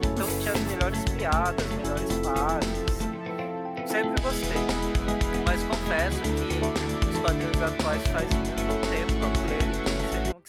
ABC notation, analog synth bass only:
X:1
M:4/4
L:1/8
Q:1/4=116
K:Emix
V:1 name="Analog synth bass" clef=bass
F,,, F,,, F,,, F,,, F,,, F,,, F,,, F,,, | =F,,, F,,, F,,, F,,, z4 | E,,, E,,, E,,, F,,, E,,, E,,, E,,, C,, | D,, D,, D,, E,, D,, D,, D,, E,,, |
F,,, F,,, F,,, G,,, F,,, F,,, F,,, A,,, |]